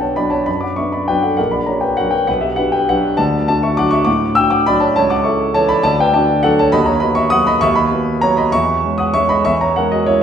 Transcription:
grand piano
Already playing: B1 B3 D4 B4 F#5 G5
0.01 C#5 A5
0.16 F#3 B3 D4 D5 B5
0.30 C#5 A5
0.46 F#2 D5 B5
0.61 F#5 D6
0.76 B3 D4 E5 C#6
0.92 D5 B5
1.08 F#3 B3 D4 B4 G5
1.23 A4 F#5
1.37 A#1 A#4 F#5
1.51 D5 B5
1.66 C#4 F#4 C#5 A#5
1.81 B4 G5
1.97 F#3 C#4 F#4 A#4 F#5
2.11 B4 G5
2.27 B1 B4 F#5
2.41 G4 E5
2.56 D4 F#4 B4 F#5
2.72 B4 G5
2.89 F#3 D4 F#4 B4 F#5
3.17 D2 D5 A5
3.48 D4 F#4 D5 A5
3.63 E5 C#6
3.77 F#3 D4 F#4 F#5 D6
3.91 E5 C#6
4.05 A2 F#5 D6
4.35 D4 F#4 G5 E6
4.50 F#5 D6
4.66 F#3 D4 F#4 D5 B5
4.80 C#5 A5
4.96 C#2 C#5 A5
5.10 F#5 D6
5.24 E4 A4 E5 C#6
5.54 E3 E4 A4 C#5 A5
5.69 D5 B5
5.83 D2 D5 A5
6.00 B4 G5
6.14 D4 F#4 D5 A5
6.43 F#3 D4 F#4 A4 F#5
6.59 C#5 A5
6.72 D#2 D#5 B5
6.86 C#5 A#5
7.00 B3 F#4 D#5 B5
7.15 E5 C#6
7.30 F#3 B3 F#4 F#5 D#6
7.47 D#5 B5
7.61 D#2 E5 C#6
7.76 D#5 B5
7.91 B3 F#4
8.21 F#3 B3 F#4 C#5 A#5
8.37 D#5 B5
8.52 E2 E5 C#6
8.84 G#3 C#4
8.98 F#5 D#6
9.14 G#3 C#4 E5 C#6
9.29 D#5 B5
9.45 E2 E5 C#6
9.61 C#5 A#5
9.76 G#3 C#4 A#4 F#5
9.92 F#4 D#5
10.06 G#3 C#4 E4 C#5

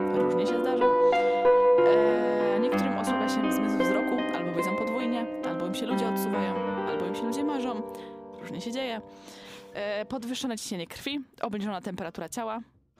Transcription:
nylon-string guitar
Already playing: G2
0.16 B3
0.48 F4
0.81 B4
1.12 F5
1.45 B4
1.78 F4
2.08 B3
2.40 D3
2.72 G2
3.07 C4
3.43 D#4
3.80 C5
4.18 D#5
4.59 C5
5.00 D#4
5.43 C4
5.90 G3
6.33 G2
6.55 A#3
6.67 D4
6.77 G4
6.88 A#4

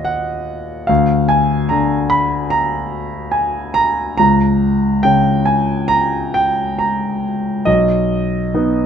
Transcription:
grand piano
Already playing: D#2 A#2 D#5 F5
0.05 F#5
0.87 D2 F5
1.29 G#5
1.69 D3 A#5
2.10 B5
2.50 A#5
3.32 G#5
3.74 A#5
4.18 C#2 A#5
5.03 C#3 G5
5.46 G#5
5.88 A#5
6.34 G5
6.79 A#5
7.65 B1 D#5
8.55 B3 D#4

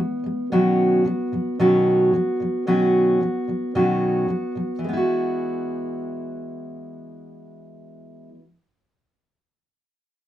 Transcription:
steel-string acoustic guitar
Already playing: E3 B3
0.00 G#3
0.24 E3 G#3
0.52 B2 D#3 F#3 B3 C#4 F#4
1.05 B2 D#3 F#3
1.32 B2 D#3 F#3
1.59 B2 D#3 F#3 B3 C#4 F#4
2.13 B2 D#3 F#3
2.40 B2 D#3 F#3
2.67 B2 D#3 F#3 B3 C#4 F#4
3.21 B2 D#3 F#3
3.48 B2 D#3 F#3
3.75 B2 D#3 F#3 B3 C#4 F#4
4.28 B2 D#3 F#3
4.55 B2 D#3 F#3
4.79 E3
4.84 G#3
4.89 B3
4.93 E4 F#4

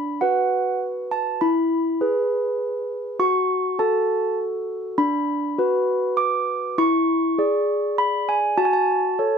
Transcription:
handbells
Already playing: D4 B5
0.21 F#4 B4 F#5
1.11 A5
1.41 E4 B5
2.01 G#4 B4
3.19 F#4 C#6
3.79 F#4 A4 A5
4.98 D4 B5
5.58 F#4 B4
6.17 D6
6.78 E4 C#6
7.38 G#4 D5
7.98 B5
8.29 G#5
8.57 F#4 A5
8.65 G#5
8.73 A5
9.19 A4 C#5

